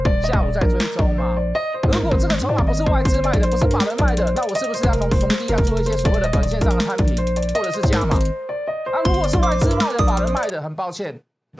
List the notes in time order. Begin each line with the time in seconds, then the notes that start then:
0.05 D#1 D5, kick
0.24 D#5
0.33 D#1, kick
0.43 D5
0.52 D1
0.61 A#1 A#4, kick
0.80 snare
0.99 A#1 D5, kick
1.18 C5
1.37 D5
1.55 D#5
1.74 C5
1.83 G#2, kick
1.92 A#4, snare
2.02 G1
2.11 G#1 C5, kick
2.30 snare
2.40 G#2
2.49 G#2 D5
2.58 G#1, kick
2.67 D#5
2.86 G#1 C5, kick
3.05 G1 C5, kick, closed hi-hat
3.14 closed hi-hat
3.24 D5, closed hi-hat
3.33 A#1, kick, closed hi-hat
3.43 C5, closed hi-hat
3.52 closed hi-hat
3.61 G2 A#4, kick, closed hi-hat
3.71 closed hi-hat
3.80 snare, closed hi-hat
3.90 closed hi-hat
3.98 A#1 D5, kick, closed hi-hat
4.08 closed hi-hat
4.17 C5, closed hi-hat
4.27 closed hi-hat
4.36 D5, closed hi-hat
4.43 closed hi-hat
4.49 closed hi-hat
4.55 D#5, closed hi-hat
4.64 closed hi-hat
4.74 C5, closed hi-hat
4.83 F1, kick, closed hi-hat
4.93 A#4, closed hi-hat
5.02 closed hi-hat
5.11 F1 C5, kick, closed hi-hat, open hi-hat
5.21 closed hi-hat
5.30 snare, closed hi-hat
5.40 closed hi-hat
5.48 F1 A#4, closed hi-hat
5.58 F1, kick, closed hi-hat
5.67 closed hi-hat
5.77 closed hi-hat
5.86 G1 C5, closed hi-hat
5.93 F1, closed hi-hat
5.99 closed hi-hat
6.05 D#1 D5, kick, closed hi-hat
6.14 closed hi-hat
6.24 D#5, closed hi-hat
6.33 D#1, kick, closed hi-hat
6.43 D5, closed hi-hat
6.51 D1, closed hi-hat
6.61 A#1 A#4, kick, closed hi-hat
6.71 closed hi-hat
6.80 snare, closed hi-hat
6.90 closed hi-hat
6.98 A#1 D5, kick, closed hi-hat
7.08 closed hi-hat
7.17 C5, closed hi-hat
7.27 closed hi-hat
7.36 D5, closed hi-hat
7.42 closed hi-hat
7.49 closed hi-hat
7.55 D#5, closed hi-hat
7.64 closed hi-hat
7.74 C5, closed hi-hat
7.83 G#2, kick, closed hi-hat
7.92 A#4, snare, closed hi-hat
8.01 G1, closed hi-hat
8.11 G#1 C5, kick, closed hi-hat, open hi-hat
8.16 closed hi-hat
8.21 closed hi-hat
8.25 closed hi-hat
8.49 D5
8.67 D#5
8.86 C5
9.05 G1 C5 C6, kick, closed hi-hat
9.14 closed hi-hat
9.24 D5, closed hi-hat
9.33 A#1, kick, closed hi-hat
9.43 C5 D6, closed hi-hat
9.52 closed hi-hat
9.61 G2 A#4, kick, closed hi-hat
9.71 closed hi-hat
9.80 snare, closed hi-hat
9.90 closed hi-hat
9.99 A#1 D5 D#6, kick, closed hi-hat
10.08 closed hi-hat
10.17 C5, closed hi-hat
10.27 closed hi-hat
10.36 D5, closed hi-hat
10.43 closed hi-hat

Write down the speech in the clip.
下午再追踪嘛。如果这个筹码不是外资卖的，不是法人卖的，那我是不是要逢逢低要做一些所谓的短线上的摊平，或者是加码？啊，如果是外资卖的，法人卖的，很抱歉，